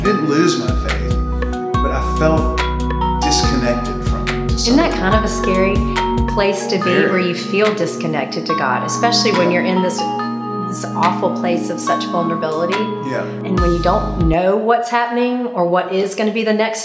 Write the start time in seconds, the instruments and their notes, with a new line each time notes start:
Already playing: ambient pad D#3
0.05 ambient pad F#3 B3 F#4 B4, synth pluck B3, synth bell D#6, closed hi-hat
0.26 synth pluck B3
0.47 closed hi-hat
0.68 808-style bass B1, synth pluck B3, kick, closed hi-hat
0.90 clap, closed hi-hat
1.11 808-style bass B1, synth pluck B3, kick, closed hi-hat
1.32 synth pluck B4
1.42 cross-stick
1.53 synth pluck F#5, closed hi-hat
1.74 808-style bass B1, synth pluck B3, synth bell C#6, kick, closed hi-hat
1.96 synth pluck B3
2.16 closed hi-hat
2.37 808-style bass B1, synth pluck B3, kick, open hi-hat
2.59 synth bell B5, clap, closed hi-hat
2.80 synth pluck B3, closed hi-hat
2.90 cross-stick
3.01 synth pluck B4, synth bell A#5
3.22 synth pluck F#5, synth bell G#5, closed hi-hat
3.43 808-style bass F#1, ambient pad C#3 G#3 A#3 A#4, synth pluck A#3, synth bell D#6, kick, closed hi-hat
3.65 synth pluck A#3
3.85 closed hi-hat
4.06 808-style bass F#1, synth pluck A#3, kick, closed hi-hat
4.28 clap, closed hi-hat
4.49 808-style bass F#1, synth pluck A#3, kick, closed hi-hat
4.70 synth pluck A#4
4.80 cross-stick
4.91 synth pluck G#5, closed hi-hat
5.11 808-style bass F#1, synth pluck A#3, synth bell C#6, kick, closed hi-hat
5.34 synth pluck A#3
5.44 cross-stick
5.54 closed hi-hat
5.75 808-style bass F#1, synth pluck A#3, kick, open hi-hat
5.97 synth bell A#5, clap, closed hi-hat
6.17 808-style bass F#1, synth pluck A#3, kick, closed hi-hat
6.28 cross-stick
6.38 synth pluck A#4
6.60 synth pluck G#5
6.81 ambient pad B2 G#3 A#3 D#4 G#4, synth bell D#6
7.66 clap
8.49 synth bell C#6
9.13 open hi-hat
9.34 synth bell B5, clap
9.76 synth bell A#5
9.98 synth bell G#5
10.19 ambient pad G#4, synth bell D#6
11.04 clap
11.87 synth bell C#6
12.52 open hi-hat
12.73 synth bell B5, clap
13.57 808-style bass G#1, ambient pad D#3 G#3 A#3 B3 G#4, synth bell D#6, kick, crash
14.21 808-style bass G#1, kick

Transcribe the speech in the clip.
I didn't lose my faith, but I felt disconnected from it. To Isn't that kind of a scary place to be, where you feel disconnected to God, especially when yeah. you're in this this awful place of such vulnerability. Yeah. And when you don't know what's happening or what is going to be the next